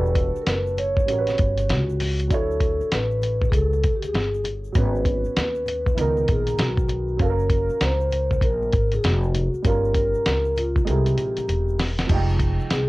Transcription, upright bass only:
0.00 0.33 E1 medium
0.36 muted upright bass stroke soft
0.47 1.08 F#1 medium
1.08 1.37 A1 medium
1.39 1.71 G1 medium
1.69 2.27 C#2 medium
2.30 2.78 D2 medium
2.81 muted upright bass stroke soft
2.92 3.50 A1 medium
3.52 3.82 C#2 medium
3.84 4.13 D2 medium
4.14 4.72 G1 medium
4.75 5.23 G#1 loud
5.26 muted upright bass stroke soft
5.37 5.95 D#2 medium
5.97 6.27 C#2 loud
6.29 6.58 A#1 medium
6.59 7.17 B1 medium
7.19 7.68 F#1 medium
7.70 muted upright bass stroke medium
7.81 8.39 C#2 medium
8.41 8.71 A#1 medium
8.73 9.02 G#1 medium
9.04 9.52 F1 medium
9.54 muted upright bass stroke soft
9.64 10.12 G1 medium
10.15 muted upright bass stroke soft
10.26 10.84 C#2 medium
10.88 11.18 C2 medium
11.18 11.47 A#1 medium
11.48 12.07 E1 medium
12.10 12.57 F1 loud
12.60 muted upright bass stroke soft
12.71 12.88 C2 medium

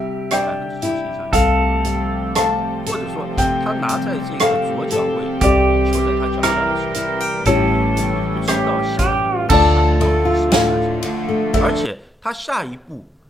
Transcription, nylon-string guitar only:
0.00 1.33 C3 medium
0.00 1.34 D3 soft
0.00 1.85 G3 soft
0.00 0.30 D4 medium
0.00 0.81 E4 medium
0.31 1.27 D4 medium
0.83 1.34 E4 medium
1.33 3.36 C3 medium
1.85 3.89 G3 medium
2.37 2.86 A4 medium
2.87 4.40 A4 medium
3.38 5.36 C3 medium
3.90 5.92 G3 medium
4.41 4.91 A4 medium
4.92 5.37 A4 medium
5.42 7.40 C3 medium
5.93 7.46 G3 medium
6.43 6.94 E4 medium
6.95 7.20 E4 medium
7.20 7.46 G4 medium
7.45 9.50 A2 medium
7.45 9.44 E3 medium
7.45 7.96 G3 medium
7.45 8.48 C#4 medium
7.45 8.98 G4 medium
7.97 9.50 G3 medium
8.49 9.45 C#4 soft
9.00 9.45 G4 medium
9.49 11.52 D2 medium
9.49 9.99 D3 medium
9.49 10.01 A3 medium
9.49 11.86 D4 medium
9.49 10.24 F4 medium
10.00 11.02 D3 medium
10.00 11.28 A3 medium
10.25 11.86 F4 medium
10.51 11.03 A2 medium
11.03 11.86 D3 medium
11.29 11.86 A3 medium
11.53 11.86 D2 medium

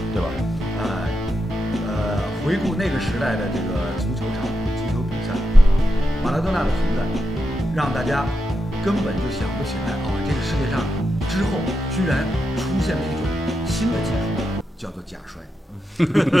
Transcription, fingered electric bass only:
0.00 0.13 A1 medium
0.16 0.37 C2 medium
0.39 0.60 A1 medium
0.60 1.03 A1 medium
1.06 1.27 A2 medium
1.28 1.49 A1 medium
1.50 1.92 A1 medium
1.95 2.16 G1 medium
2.17 2.39 A1 medium
2.41 2.62 D2 medium
2.63 2.84 A1 medium
2.85 3.07 G2 medium
3.08 3.72 A1 medium
3.75 3.97 C2 medium
3.98 4.19 A1 medium
4.22 4.63 A1 medium
4.66 4.87 A2 medium
4.88 5.10 A1 medium
5.11 5.53 A1 medium
5.56 5.77 G1 medium
5.78 5.99 A1 medium
6.01 6.22 D2 medium
6.23 6.45 A1 medium
6.46 6.68 G2 medium
6.69 7.33 A1 medium
7.37 7.58 C2 medium
7.59 7.80 A1 medium
7.82 8.24 A1 medium
8.27 8.48 A2 medium
8.50 8.71 A1 medium
8.72 9.15 A1 medium
9.18 9.39 G2 medium
9.41 9.62 A1 medium
9.63 10.05 C2 medium
10.08 10.29 G2 medium
10.31 10.73 A1 medium
10.76 10.97 G1 medium
10.98 11.19 A1 medium
11.21 11.63 A1 medium
11.65 12.08 C2 medium
12.11 12.33 A1 medium
12.34 12.76 C2 medium
12.79 13.21 D#2 medium
13.24 13.66 E2 loud
13.69 13.90 A1 loud
13.92 14.34 A1 medium
14.36 14.58 G1 medium

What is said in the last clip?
对吧？哎，呃，回顾那个时代的这个足球场、足球比赛，马拉多纳的存在，让大家根本就想不起来啊，这个世界上之后居然出现了一种新的技术，叫做假摔。